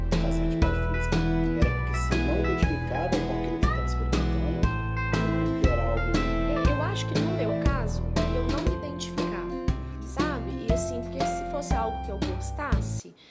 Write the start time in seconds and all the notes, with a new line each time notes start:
Already playing: E1 E2 E3 A3 C4 G4 C5
0.11 E3 A3 C4 E4, snare, open hi-hat
0.62 E1 E2 G#3 B3 G#4 B4 E5, kick, open hi-hat
0.94 B4
1.12 E3 G#3 B3 E4, snare
1.44 B3 E4
1.62 B1 B2 D5, kick, open hi-hat
1.94 E5
2.11 E3 G#3 B3 E4 G#5, snare, open hi-hat
2.44 E5
2.62 E1 E2 G#5, kick, open hi-hat
2.95 G#5
3.12 E3 G#3 B3 E4, snare
3.63 B1 B2 E5, kick, open hi-hat
4.12 E3 G#3 B3 E4, snare, open hi-hat
4.22 D5
4.63 A1 A2 E3 A3 C4 A4 C5, kick, open hi-hat
4.97 C5
5.12 E3 A3 C4 E4 B4 E5, snare, open hi-hat
5.32 C5
5.46 C4 E4
5.64 E1 E2 E5, kick, open hi-hat
5.97 F5
6.14 E3 A3 C4 E4 E5, snare, open hi-hat
6.56 D5
6.65 A1 A2 C5, kick, open hi-hat
7.15 E3 A3 C4 E4, snare, open hi-hat
7.49 D5
7.65 E1 E2, kick, open hi-hat
8.16 E3 A3 C4 E4 C5 E5, snare, open hi-hat
8.49 snare
8.57 snare
8.66 F1 F3 C5, kick, closed hi-hat
8.99 closed hi-hat
9.17 F3 G3 C4 F4 C5, snare, closed hi-hat
9.49 C4 F4
9.68 C2 C3, kick, closed hi-hat
10.01 closed hi-hat
10.18 F3 G3 C4 F4, snare, closed hi-hat
10.50 C4 F4
10.68 F1 F3 E5, kick, closed hi-hat
11.02 closed hi-hat
11.19 F3 G3 C4 F4 F5, snare, closed hi-hat
11.70 C2 F2 G5, kick, closed hi-hat
12.03 closed hi-hat
12.21 G2, snare, closed hi-hat
12.72 A1 A2, kick, closed hi-hat